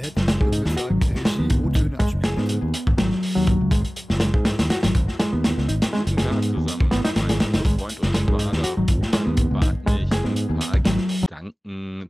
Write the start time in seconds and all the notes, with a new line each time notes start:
0.03 closed hi-hat
0.16 F#1, snare
0.28 G#3, snare, closed hi-hat
0.41 G#2 G#4, kick
0.52 D#4, closed hi-hat
0.65 D#2, snare
0.77 F#4, muted fingered electric bass stroke, closed hi-hat
0.90 G#1 F#3
1.01 G#1, kick, closed hi-hat
1.15 snare
1.25 G#3, snare, closed hi-hat
1.39 D#2 B3
1.50 kick, closed hi-hat
1.64 C#2
1.75 G#1 D#4, kick, closed hi-hat
2.00 G#3, kick, closed hi-hat
2.13 F#1
2.24 G#4, snare, closed hi-hat
2.37 G#2 B3, snare
2.49 closed hi-hat
2.62 D#2
2.74 closed hi-hat
2.87 G#1, kick
2.98 G#1 F#3, snare, closed hi-hat
3.12 snare
3.23 open hi-hat
3.35 D#2 F#3
3.47 kick, closed hi-hat
3.61 C#2
3.71 G#1 G#3, kick, closed hi-hat
3.85 closed hi-hat
3.96 closed hi-hat
4.10 F#1, snare
4.20 G#3, snare, closed hi-hat
4.34 G#2 G#4, kick
4.45 D#4, snare, closed hi-hat
4.59 D#2, snare, closed hi-hat
4.70 F#4, muted fingered electric bass stroke, snare, closed hi-hat
4.83 G#1 F#3, snare, closed hi-hat
4.95 G#1, kick, closed hi-hat
5.08 snare
5.19 G#3, snare, closed hi-hat
5.32 D#2 B3
5.44 snare, closed hi-hat
5.57 C#2, snare
5.68 G#1 D#4, closed hi-hat
5.82 snare, closed hi-hat
5.93 G#3, snare
6.07 F#1, closed hi-hat
6.17 G#4, snare, closed hi-hat
6.31 G#2 B3, snare
6.42 closed hi-hat
6.56 D#2
6.68 closed hi-hat
6.80 G#1, kick
6.91 G#1 B3, snare, closed hi-hat
7.04 D#4, snare, closed hi-hat
7.16 G#1, snare, closed hi-hat
7.29 G#4, snare, closed hi-hat
7.40 G#2, snare, closed hi-hat
7.54 F#1 D#4, snare, closed hi-hat
7.65 G#1 G#3, kick, closed hi-hat
7.78 closed hi-hat
7.89 closed hi-hat
8.03 F#1, snare
8.14 G#3, snare, closed hi-hat
8.28 G#2 G#4, kick
8.39 D#4, closed hi-hat
8.52 D#2, snare
8.64 F#4, muted fingered electric bass stroke, closed hi-hat
8.77 G#1 F#3
8.88 G#1, kick, closed hi-hat
9.03 snare
9.13 G#3, snare, closed hi-hat
9.26 D#2 B3
9.37 kick, closed hi-hat
9.51 C#2
9.62 G#1 D#4, kick, closed hi-hat
9.86 G#3, kick, closed hi-hat
10.00 F#1
10.11 G#4, snare, closed hi-hat
10.24 G#2 B3, snare
10.36 closed hi-hat
10.49 D#2
10.61 closed hi-hat
10.74 G#1, kick
10.85 G#1 F#3, snare, closed hi-hat
10.98 snare
11.09 open hi-hat
11.23 D#2 F#3